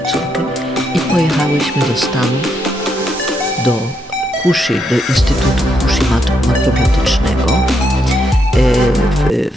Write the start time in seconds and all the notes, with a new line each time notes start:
Already playing: C3 C4 E4 G4 B4 D5 G5, riser
0.05 G5
0.13 C3 C4 E4 G4 B4 D5 E5, snare, closed hi-hat
0.35 C4 G4 B4 D5 E5, cross-stick, closed hi-hat
0.46 C3 C4 E4 B4 D5
0.56 closed hi-hat
0.76 C3 C4 E4 B4 D5 G5, snare, closed hi-hat
0.98 snare, closed hi-hat
1.08 C3 C4 E4 B4 D5 A5
1.19 closed hi-hat
1.31 snare
1.39 G3 D4 F4 A4 C5 G5, closed hi-hat
1.61 A5, snare, closed hi-hat
1.81 G3 D4 F4 G4 A4 C5 F5, snare, closed hi-hat
2.02 G3 G4 A4 C5 G5, snare, closed hi-hat
2.13 G3 D4 F4 A4 C5
2.24 snare, closed hi-hat
2.44 G3 D4 F4 A4 C5, snare, closed hi-hat
2.65 G3 D4 F4 G4 A4 C5 F5, snare, closed hi-hat
2.87 G3 G4 A4 C5 G5, snare, closed hi-hat
2.97 G3 D4 F4 A4 C5
3.08 snare, closed hi-hat
3.20 D5
3.28 G3 D4 F4 A4 C5, snare, closed hi-hat
3.40 G5
4.12 G5
4.33 E5, reverse cymbal
4.87 high tom
4.96 mid tom
5.08 mid tom
5.17 C2 C4 G4 B4 D5 E5, kick, closed hi-hat, crash, impact
5.38 C2 C4 G4 B4 D5 G5, closed hi-hat
5.59 closed hi-hat
5.80 closed hi-hat
6.01 snare, closed hi-hat
6.22 closed hi-hat
6.43 closed hi-hat
6.55 D5
6.64 closed hi-hat
6.76 G5
6.85 C2 C4 G4 B4 D5 E5, kick, closed hi-hat
7.06 C2 C4 G4 B4 D5 E5, kick, cross-stick, closed hi-hat
7.27 closed hi-hat
7.48 G5, closed hi-hat
7.69 snare, closed hi-hat
7.81 A5
7.90 closed hi-hat
8.11 G5, closed hi-hat
8.32 A5, kick, closed hi-hat
8.53 G1 G3 G4 A4 C5 F5, kick, closed hi-hat
8.74 G1 G3 G4 A4 C5 G5, closed hi-hat
8.95 closed hi-hat
9.16 closed hi-hat